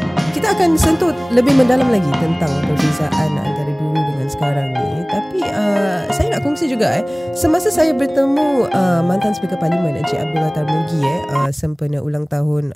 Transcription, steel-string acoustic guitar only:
0, 0, Header, 1, 2, 480
1, 0, Start_track
1, 0, Key_signature, -4, "minor"
1, 0, Tempo, 658617
1, 606, Time_signature, 4, 2, 24, 8
1, 8349, End_track
2, 0, Start_track
2, 0, Title_t, "Steel-string acoustic guitar"
2, 0, Program_c, 0, 25
2, 0, Note_on_c, 0, 41, 66
2, 0, Note_on_c, 0, 60, 58
2, 0, Note_on_c, 0, 63, 58
2, 125, Note_on_c, 0, 53, 71
2, 377, Note_off_c, 0, 60, 0
2, 380, Note_on_c, 0, 56, 59
2, 575, Note_off_c, 0, 53, 0
2, 580, Note_off_c, 0, 63, 0
2, 592, Note_off_c, 0, 41, 0
2, 600, Note_on_c, 0, 41, 67
2, 606, Note_on_c, 0, 53, 51
2, 609, Note_off_c, 0, 56, 0
2, 612, Note_on_c, 0, 60, 55
2, 616, Note_on_c, 0, 61, 59
2, 619, Note_on_c, 0, 65, 59
2, 846, Note_off_c, 0, 61, 0
2, 855, Note_on_c, 0, 61, 54
2, 1074, Note_off_c, 0, 53, 0
2, 1082, Note_on_c, 0, 53, 60
2, 1325, Note_off_c, 0, 60, 0
2, 1341, Note_on_c, 0, 60, 56
2, 1531, Note_off_c, 0, 53, 0
2, 1537, Note_off_c, 0, 61, 0
2, 1541, Note_off_c, 0, 60, 0
2, 1558, Note_off_c, 0, 41, 0
2, 1568, Note_on_c, 0, 41, 63
2, 1801, Note_on_c, 0, 60, 58
2, 2027, Note_off_c, 0, 41, 0
2, 2035, Note_on_c, 0, 41, 67
2, 2264, Note_off_c, 0, 41, 0
2, 2266, Note_on_c, 0, 43, 60
2, 2512, Note_off_c, 0, 43, 0
2, 2520, Note_on_c, 0, 44, 48
2, 2522, Note_off_c, 0, 60, 0
2, 2524, Note_on_c, 0, 51, 41
2, 2530, Note_on_c, 0, 60, 42
2, 2535, Note_on_c, 0, 63, 43
2, 2537, Note_off_c, 0, 65, 0
2, 2540, Note_on_c, 0, 68, 49
2, 2747, Note_off_c, 0, 51, 0
2, 2756, Note_on_c, 0, 51, 42
2, 2999, Note_off_c, 0, 60, 0
2, 3002, Note_on_c, 0, 60, 45
2, 3242, Note_off_c, 0, 63, 0
2, 3251, Note_on_c, 0, 63, 39
2, 3484, Note_off_c, 0, 68, 0
2, 3487, Note_on_c, 0, 68, 43
2, 3726, Note_off_c, 0, 60, 0
2, 3729, Note_on_c, 0, 60, 45
2, 3955, Note_off_c, 0, 63, 0
2, 3964, Note_on_c, 0, 63, 46
2, 4203, Note_off_c, 0, 68, 0
2, 4211, Note_on_c, 0, 68, 49
2, 4411, Note_off_c, 0, 44, 0
2, 4413, Note_off_c, 0, 63, 0
2, 4416, Note_off_c, 0, 68, 0
2, 4427, Note_on_c, 0, 49, 55
2, 4437, Note_off_c, 0, 51, 0
2, 4437, Note_on_c, 0, 65, 49
2, 4448, Note_off_c, 0, 60, 0
2, 4673, Note_off_c, 0, 49, 0
2, 4676, Note_on_c, 0, 53, 45
2, 4921, Note_on_c, 0, 60, 46
2, 5156, Note_on_c, 0, 61, 47
2, 5396, Note_off_c, 0, 65, 0
2, 5405, Note_on_c, 0, 65, 46
2, 5642, Note_off_c, 0, 60, 0
2, 5645, Note_on_c, 0, 60, 45
2, 5880, Note_off_c, 0, 61, 0
2, 5893, Note_on_c, 0, 61, 47
2, 6125, Note_off_c, 0, 65, 0
2, 6133, Note_on_c, 0, 65, 52
2, 6333, Note_off_c, 0, 53, 0
2, 6340, Note_off_c, 0, 61, 0
2, 6360, Note_on_c, 0, 48, 56
2, 6365, Note_on_c, 0, 52, 44
2, 6368, Note_off_c, 0, 60, 0
2, 6368, Note_off_c, 0, 65, 0
2, 6371, Note_on_c, 0, 60, 41
2, 6374, Note_on_c, 0, 64, 46
2, 6379, Note_on_c, 0, 67, 50
2, 6596, Note_off_c, 0, 52, 0
2, 6602, Note_off_c, 0, 48, 0
2, 6605, Note_on_c, 0, 52, 46
2, 6849, Note_off_c, 0, 60, 0
2, 6864, Note_on_c, 0, 60, 45
2, 7084, Note_off_c, 0, 64, 0
2, 7093, Note_on_c, 0, 64, 43
2, 7298, Note_off_c, 0, 52, 0
2, 7301, Note_off_c, 0, 64, 0
2, 7305, Note_off_c, 0, 67, 0
2, 7307, Note_off_c, 0, 60, 0
2, 7331, Note_on_c, 0, 41, 52
2, 7337, Note_on_c, 0, 68, 43
2, 7572, Note_on_c, 0, 53, 48
2, 7816, Note_on_c, 0, 56, 47
2, 8060, Note_on_c, 0, 63, 42
2, 8262, Note_off_c, 0, 53, 0
2, 8266, Note_off_c, 0, 63, 0
2, 8289, Note_off_c, 0, 41, 0
2, 8298, Note_on_c, 0, 41, 57
2, 8307, Note_off_c, 0, 56, 0
2, 8307, Note_on_c, 0, 53, 47
2, 8310, Note_on_c, 0, 60, 43
2, 8315, Note_off_c, 0, 68, 0
2, 8316, Note_on_c, 0, 61, 44
2, 8318, Note_on_c, 0, 65, 48
2, 8349, Note_off_c, 0, 41, 0
2, 8349, Note_off_c, 0, 53, 0
2, 8349, Note_off_c, 0, 60, 0
2, 8349, Note_off_c, 0, 61, 0
2, 8349, Note_off_c, 0, 65, 0
2, 8349, End_track
0, 0, End_of_file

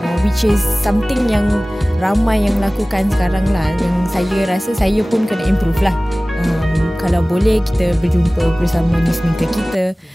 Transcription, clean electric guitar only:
0, 0, Header, 1, 2, 480
1, 0, Start_track
1, 0, Key_signature, 5, "minor"
1, 0, Tempo, 659341
1, 354, Time_signature, 4, 2, 24, 8
1, 7097, End_track
2, 0, Start_track
2, 0, Title_t, "Clean electric guitar"
2, 0, Program_c, 0, 27
2, 23, Note_on_c, 0, 63, 96
2, 329, Note_off_c, 0, 63, 0
2, 358, Note_on_c, 0, 68, 94
2, 691, Note_off_c, 0, 68, 0
2, 746, Note_on_c, 0, 66, 95
2, 951, Note_off_c, 0, 66, 0
2, 972, Note_on_c, 0, 66, 91
2, 2192, Note_off_c, 0, 66, 0
2, 2274, Note_on_c, 0, 68, 100
2, 2609, Note_off_c, 0, 68, 0
2, 2656, Note_on_c, 0, 70, 100
2, 3079, Note_off_c, 0, 70, 0
2, 3138, Note_on_c, 0, 68, 94
2, 3447, Note_off_c, 0, 68, 0
2, 3859, Note_on_c, 0, 66, 96
2, 4167, Note_off_c, 0, 66, 0
2, 4200, Note_on_c, 0, 70, 89
2, 4533, Note_off_c, 0, 70, 0
2, 4579, Note_on_c, 0, 73, 95
2, 4787, Note_off_c, 0, 73, 0
2, 4822, Note_on_c, 0, 75, 91
2, 6037, Note_off_c, 0, 75, 0
2, 6120, Note_on_c, 0, 66, 94
2, 6453, Note_off_c, 0, 66, 0
2, 6506, Note_on_c, 0, 68, 97
2, 6924, Note_off_c, 0, 68, 0
2, 6975, Note_on_c, 0, 66, 91
2, 7097, Note_off_c, 0, 66, 0
2, 7097, End_track
0, 0, End_of_file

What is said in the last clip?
uh, which is something yang ramai yang lakukan sekarang lah. Yang saya rasa saya pun kena improve lah. Um, kalau boleh kita berjumpa bersama newsmaker kita.